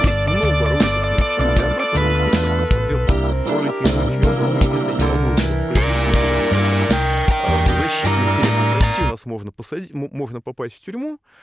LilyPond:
<<
  \new Staff \with { instrumentName = "Electric slide guitar" } { \time 4/4 \key c \major \tempo 4 = 79 d''16 d''16 d''16 d''16 d''16 d''16 d''16 d''16 d''16 d''16 b'4. | r2. r8 <bes' d''>8 | <bes' d''>8 <bes' d''>8 <bes' g''>8 <bes' g''>8 <bes' g''>8 <d'' bes''>8 <d'' bes''>8 <d'' bes''>8 | }
  \new Staff \with { instrumentName = "Horn section" } { \time 4/4 \key c \major <b f' a'>1 | <d' e' bes'>1~ | <d' e' bes'>1 | }
  \new Staff \with { instrumentName = "Tonewheel organ" } { \time 4/4 \key c \major r4. r16 <a b d' f'>8 r16 <a b d' f'>4 r8 | <g bes d' e'>16 r16 <g bes d' e'>16 r16 <g bes d' e'>16 r16 <g bes d' e'>4~ <g bes d' e'>16 r4 <g bes d' e'>16~ | <g bes d' e'>4 r8. <g bes d' g'>8 r16 <g d' e' bes'>4 r8 | }
  \new Staff \with { instrumentName = "Tenor saxophone" } { \time 4/4 \key c \major r1 | g'16 c'16 d'16 g'16 c'16 g16 bes16 c'16 g16 c16 d8 e8 r8 | r1 | }
  \new Staff \with { instrumentName = "Fingered electric bass" } { \clef bass \time 4/4 \key c \major g,,8 d,8 g,,8 r16 b,,8 r16 d,8 e,8 a,,16 b,,16 | c,8 r8 c,16 c4~ c16 c,4 c,8~ | c,8 g,8 c,8 r16 e,8 r16 g,8 a,8. c,16 | }
  \new DrumStaff \with { instrumentName = "Drums" } \drummode { \time 4/4 <hh bd>8 hh8 <hh sn tamb>8 <hh bd>8 <hh bd>8 hh8 <hh sn tamb>8 <hh bd>8 | <hh bd>8 hh8 <hh sn tamb>8 <hh bd>8 <hh bd>8 hh8 <hh sn tamb>8 <hh bd>8 | <hh bd>8 hh8 <hh sn tamb>8 <hh bd>8 <hh bd>8 hh8 <hh sn tamb>8 <hh bd>8 | }
>>